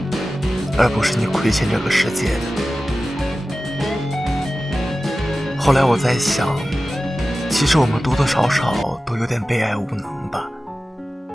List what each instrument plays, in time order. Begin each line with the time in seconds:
Already playing: fingered electric bass F#1, overdriven electric guitar F#2 C#3
0.12 fingered electric bass F#1, overdriven electric guitar F#2 C#3, snare, closed hi-hat
0.28 fingered electric bass F#1, overdriven electric guitar F#2 C#3
0.42 fingered electric bass B1, overdriven electric guitar B2 F#3, kick, closed hi-hat
0.57 fingered electric bass F#1, overdriven electric guitar F#2 C#3, closed hi-hat
0.72 fingered electric bass C#2, overdriven electric guitar C#3 G#3 C#4, kick, closed hi-hat
1.03 fingered electric bass F#1, overdriven electric guitar F#2 C#3 F#3, closed hi-hat
1.19 closed hi-hat
1.33 snare, closed hi-hat
1.49 fingered electric bass G#1, overdriven electric guitar G#2 D#3, kick
1.63 fingered electric bass B1, overdriven electric guitar B2 F#3, closed hi-hat
1.78 fingered electric bass F#1, overdriven electric guitar F#2 C#3 F#3
1.95 closed hi-hat
2.26 fingered electric bass A#1, overdriven electric guitar A#2 F3 A#3, kick, closed hi-hat
2.41 closed hi-hat
2.56 fingered electric bass C#2, overdriven electric guitar C#3 G#3 C#4, snare, closed hi-hat
2.88 fingered electric bass A#1, overdriven electric guitar A#2 F3, kick, closed hi-hat
3.03 fingered electric bass F#1, overdriven electric guitar F#2 C#3, closed hi-hat
3.19 fingered electric bass F#1, overdriven electric guitar F#2 C#3, lead electric guitar C#5, kick, closed hi-hat
3.34 fingered electric bass F#1, overdriven electric guitar F#2 C#3
3.49 fingered electric bass F#1, overdriven electric guitar F#2 C#3, lead electric guitar D#5, closed hi-hat
3.65 fingered electric bass F#1, overdriven electric guitar F#2 C#3, closed hi-hat
3.80 fingered electric bass C#2, overdriven electric guitar C#3 G#3, lead electric guitar F5, snare, closed hi-hat
3.97 fingered electric bass F#1, overdriven electric guitar F#2 C#3
4.11 lead electric guitar F#5, closed hi-hat
4.27 fingered electric bass F#1, overdriven electric guitar F#2 C#3, kick, closed hi-hat
4.39 overdriven electric guitar F#2 C#3, closed hi-hat
4.43 fingered electric bass F#1, overdriven electric guitar F#2 C#3, lead electric guitar D#5
4.55 fingered electric bass F#1, overdriven electric guitar F#2 C#3
4.60 overdriven electric guitar F#2
4.72 fingered electric bass A#1, overdriven electric guitar A#2 F3, lead electric guitar C#5, kick, closed hi-hat
4.90 fingered electric bass F#1, overdriven electric guitar F#2 C#3
5.03 muted overdriven electric guitar stroke, muted fingered electric bass stroke, snare, closed hi-hat
5.18 fingered electric bass G#1, overdriven electric guitar G#2 D#3 G#3, kick
5.33 closed hi-hat
5.50 fingered electric bass F#1, overdriven electric guitar F#2 C#3
5.64 fingered electric bass F#1, overdriven electric guitar F#2 C#3 F#3, lead electric guitar A#4, kick, closed hi-hat
5.95 fingered electric bass F#1, overdriven electric guitar F#2 C#3, lead electric guitar G#4, closed hi-hat
6.10 fingered electric bass F#1, overdriven electric guitar F#2 C#3, closed hi-hat
6.26 fingered electric bass G#1, overdriven electric guitar G#2 D#3, snare, closed hi-hat
6.42 fingered electric bass F#1, overdriven electric guitar F#2 C#3
6.57 fingered electric bass F#1, overdriven electric guitar F#2 C#3, lead electric guitar A#4, closed hi-hat
6.72 fingered electric bass F#1, overdriven electric guitar F#2 C#3, kick
6.88 fingered electric bass F#1, overdriven electric guitar F#2 C#3, lead electric guitar C#5, closed hi-hat
7.04 fingered electric bass F#1, overdriven electric guitar F#2 C#3
7.19 fingered electric bass A#1, overdriven electric guitar A#2 F3 A#3, kick, closed hi-hat
7.35 closed hi-hat
7.50 snare, closed hi-hat
7.65 fingered electric bass D#2, overdriven electric guitar D#3 A#3 D#4, kick
7.82 closed hi-hat
7.97 fingered electric bass F#1, overdriven electric guitar F#2 C#3
8.11 fingered electric bass F#1, overdriven electric guitar F#2 C#3, lead electric guitar C#5, kick, closed hi-hat
8.28 fingered electric bass F#1, overdriven electric guitar F#2 C#3
8.43 fingered electric bass F#1, overdriven electric guitar F#2 C#3, lead electric guitar D#5, closed hi-hat
8.58 fingered electric bass F#1, overdriven electric guitar F#2 C#3, closed hi-hat
8.73 fingered electric bass C#2, overdriven electric guitar C#3 G#3, lead electric guitar F5, snare, closed hi-hat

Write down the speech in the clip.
而不是你亏欠这个世界的。后来我在想。其实我们多多少少都有点被爱无能吧。